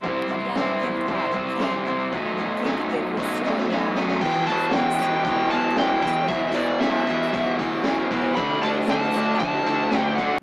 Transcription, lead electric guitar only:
4.21 4.45 G5 loud
4.47 4.73 A5 loud
4.74 5.22 G5 loud
5.24 5.50 G5 medium
5.50 5.77 A5 loud
5.78 6.26 G5 loud
6.29 6.53 E5 medium
6.55 6.79 D5 medium
6.81 7.54 E5 medium
8.35 8.62 B5 loud
8.61 8.68 A5 loud
8.91 9.38 A5 loud
9.39 9.98 A5 loud
9.98 10.15 G5 loud
10.15 10.38 F#5 medium

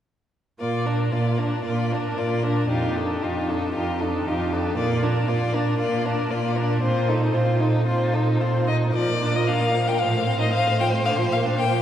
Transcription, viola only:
0.59 0.87 A#3 soft
0.86 1.14 D4 soft
1.12 1.40 A#3 soft
1.39 1.65 D4 soft
1.65 1.93 A#3 soft
1.92 2.19 D4 soft
2.18 2.45 A#3 soft
2.43 2.69 D4 soft
2.70 2.97 D#4 soft
2.95 3.24 D4 soft
3.22 3.50 D#4 soft
3.48 3.74 D4 soft
3.75 4.02 D#4 soft
4.00 4.28 D4 soft
4.26 4.54 D#4 soft
4.52 4.76 D4 soft
4.77 5.05 A#3 soft
5.03 5.30 D4 soft
5.29 5.56 A#3 soft
5.54 5.78 D4 soft
5.79 6.06 A#3 soft
6.05 6.32 D4 soft
6.30 6.58 A#3 soft
6.57 6.82 D4 soft
6.82 7.10 C4 soft
7.09 7.36 D#4 soft
7.34 7.62 C4 soft
7.60 7.87 D#4 soft
7.87 8.15 C4 soft
8.13 8.42 D#4 soft
8.41 8.70 C4 soft
8.68 8.95 D#4 soft
8.95 9.10 F3 soft
9.09 9.24 A#3 soft
9.22 9.36 D4 soft
9.35 9.50 F4 soft
9.48 9.63 D4 soft
9.61 9.76 A#3 soft
9.74 9.89 F3 soft
9.88 10.01 A#3 soft
10.01 10.15 F3 soft
10.14 10.28 A3 soft
10.26 10.41 C4 soft
10.40 10.54 D#4 soft
10.52 10.68 C4 soft
10.67 10.82 A3 soft
10.80 10.94 F3 soft
10.93 11.04 A3 soft
11.05 11.20 D3 soft
11.19 11.33 F3 soft
11.32 11.47 A#3 soft
11.45 11.60 D4 soft
11.58 11.72 A#3 soft
11.71 11.82 F3 soft

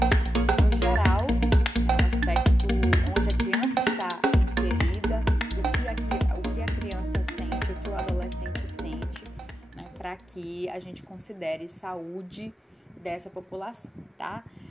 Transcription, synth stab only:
0.35 0.43 A#3 medium
0.35 0.43 F4 medium
0.35 0.43 G#4 medium
0.35 0.43 C#5 medium
0.82 0.94 A#3 medium
0.82 0.94 F4 medium
0.82 0.94 G#4 medium
0.82 0.94 C#5 loud
4.57 4.69 A#3 medium
4.57 4.69 F4 medium
4.57 4.69 G#4 medium
4.57 4.69 C#5 loud
6.44 6.52 A#3 medium
6.44 6.52 F4 medium
6.44 6.52 G#4 medium
6.44 6.52 C#5 medium
7.85 7.93 A#3 medium
7.85 7.93 F4 medium
7.85 7.93 G#4 medium
7.85 7.93 C#5 medium

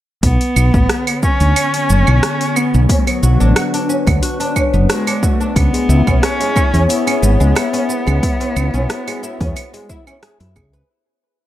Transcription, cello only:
0.23 1.19 B3 loud
1.23 2.57 C#4 loud
2.56 2.89 B3 medium
2.90 4.19 F#3 medium
4.91 5.26 G#3 medium
5.25 5.57 A3 medium
5.58 6.25 B3 loud
6.24 6.89 C#4 loud
6.90 10.19 B3 loud

